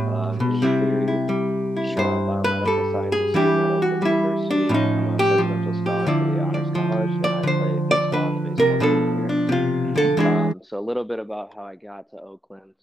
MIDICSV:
0, 0, Header, 1, 2, 480
1, 0, Start_track
1, 0, Key_signature, 0, "major"
1, 0, Tempo, 683371
1, 420, Time_signature, 4, 2, 24, 8
1, 7405, End_track
2, 0, Start_track
2, 0, Title_t, "Hollow-body jazz guitar"
2, 0, Program_c, 0, 26
2, 0, Note_on_c, 0, 45, 53
2, 0, Note_on_c, 0, 55, 44
2, 0, Note_on_c, 0, 59, 49
2, 0, Note_on_c, 0, 65, 49
2, 0, Note_on_c, 0, 71, 67
2, 272, Note_off_c, 0, 45, 0
2, 282, Note_on_c, 0, 47, 61
2, 409, Note_off_c, 0, 55, 0
2, 414, Note_off_c, 0, 59, 0
2, 415, Note_off_c, 0, 65, 0
2, 428, Note_off_c, 0, 47, 0
2, 433, Note_off_c, 0, 71, 0
2, 435, Note_on_c, 0, 48, 55
2, 441, Note_on_c, 0, 55, 39
2, 444, Note_on_c, 0, 60, 42
2, 451, Note_on_c, 0, 64, 36
2, 748, Note_off_c, 0, 64, 0
2, 757, Note_on_c, 0, 64, 37
2, 903, Note_off_c, 0, 55, 0
2, 905, Note_on_c, 0, 55, 49
2, 1232, Note_off_c, 0, 64, 0
2, 1240, Note_on_c, 0, 64, 39
2, 1384, Note_on_c, 0, 43, 56
2, 1389, Note_off_c, 0, 48, 0
2, 1397, Note_on_c, 0, 72, 69
2, 1714, Note_off_c, 0, 72, 0
2, 1717, Note_on_c, 0, 71, 91
2, 1857, Note_off_c, 0, 55, 0
2, 1865, Note_on_c, 0, 55, 54
2, 1867, Note_off_c, 0, 71, 0
2, 1879, Note_on_c, 0, 69, 65
2, 2191, Note_off_c, 0, 69, 0
2, 2193, Note_on_c, 0, 68, 80
2, 2325, Note_off_c, 0, 55, 0
2, 2330, Note_off_c, 0, 64, 0
2, 2336, Note_off_c, 0, 60, 0
2, 2343, Note_off_c, 0, 43, 0
2, 2345, Note_off_c, 0, 68, 0
2, 2346, Note_on_c, 0, 52, 63
2, 2351, Note_on_c, 0, 55, 37
2, 2355, Note_on_c, 0, 62, 43
2, 2358, Note_on_c, 0, 64, 40
2, 2361, Note_on_c, 0, 67, 65
2, 2676, Note_off_c, 0, 64, 0
2, 2676, Note_off_c, 0, 67, 0
2, 2684, Note_on_c, 0, 66, 66
2, 2814, Note_off_c, 0, 55, 0
2, 2823, Note_on_c, 0, 55, 54
2, 2830, Note_off_c, 0, 66, 0
2, 2847, Note_on_c, 0, 64, 66
2, 3156, Note_off_c, 0, 62, 0
2, 3161, Note_off_c, 0, 64, 0
2, 3165, Note_on_c, 0, 62, 71
2, 3284, Note_off_c, 0, 55, 0
2, 3287, Note_off_c, 0, 52, 0
2, 3296, Note_on_c, 0, 45, 68
2, 3302, Note_on_c, 0, 53, 43
2, 3308, Note_on_c, 0, 61, 44
2, 3311, Note_off_c, 0, 62, 0
2, 3332, Note_on_c, 0, 63, 65
2, 3643, Note_off_c, 0, 63, 0
2, 3648, Note_on_c, 0, 67, 102
2, 3777, Note_off_c, 0, 53, 0
2, 3780, Note_on_c, 0, 53, 57
2, 3793, Note_off_c, 0, 67, 0
2, 4116, Note_on_c, 0, 67, 47
2, 4242, Note_off_c, 0, 45, 0
2, 4247, Note_off_c, 0, 61, 0
2, 4260, Note_on_c, 0, 50, 61
2, 4263, Note_off_c, 0, 53, 0
2, 4266, Note_on_c, 0, 53, 40
2, 4267, Note_off_c, 0, 67, 0
2, 4268, Note_on_c, 0, 64, 43
2, 4272, Note_on_c, 0, 74, 40
2, 4592, Note_off_c, 0, 74, 0
2, 4594, Note_on_c, 0, 74, 39
2, 4739, Note_off_c, 0, 53, 0
2, 4742, Note_on_c, 0, 53, 62
2, 5083, Note_off_c, 0, 74, 0
2, 5086, Note_on_c, 0, 74, 90
2, 5213, Note_off_c, 0, 50, 0
2, 5221, Note_on_c, 0, 50, 58
2, 5232, Note_off_c, 0, 74, 0
2, 5250, Note_on_c, 0, 72, 68
2, 5553, Note_off_c, 0, 72, 0
2, 5556, Note_on_c, 0, 74, 110
2, 5697, Note_off_c, 0, 50, 0
2, 5706, Note_on_c, 0, 50, 52
2, 5707, Note_off_c, 0, 74, 0
2, 5714, Note_on_c, 0, 71, 57
2, 6023, Note_off_c, 0, 50, 0
2, 6026, Note_on_c, 0, 48, 59
2, 6034, Note_off_c, 0, 71, 0
2, 6038, Note_on_c, 0, 70, 85
2, 6167, Note_off_c, 0, 64, 0
2, 6181, Note_off_c, 0, 53, 0
2, 6182, Note_off_c, 0, 48, 0
2, 6183, Note_on_c, 0, 47, 62
2, 6188, Note_off_c, 0, 70, 0
2, 6189, Note_on_c, 0, 53, 42
2, 6194, Note_on_c, 0, 62, 47
2, 6205, Note_on_c, 0, 69, 67
2, 6518, Note_off_c, 0, 62, 0
2, 6519, Note_off_c, 0, 69, 0
2, 6527, Note_on_c, 0, 62, 45
2, 6664, Note_on_c, 0, 48, 55
2, 6672, Note_off_c, 0, 62, 0
2, 6688, Note_on_c, 0, 65, 71
2, 6989, Note_off_c, 0, 48, 0
2, 6993, Note_on_c, 0, 50, 50
2, 7001, Note_off_c, 0, 65, 0
2, 7007, Note_on_c, 0, 69, 89
2, 7124, Note_off_c, 0, 47, 0
2, 7141, Note_off_c, 0, 50, 0
2, 7144, Note_on_c, 0, 52, 66
2, 7146, Note_off_c, 0, 53, 0
2, 7152, Note_off_c, 0, 69, 0
2, 7152, Note_on_c, 0, 56, 48
2, 7156, Note_on_c, 0, 62, 44
2, 7167, Note_on_c, 0, 68, 72
2, 7405, Note_off_c, 0, 52, 0
2, 7405, Note_off_c, 0, 56, 0
2, 7405, Note_off_c, 0, 62, 0
2, 7405, Note_off_c, 0, 68, 0
2, 7405, End_track
0, 0, End_of_file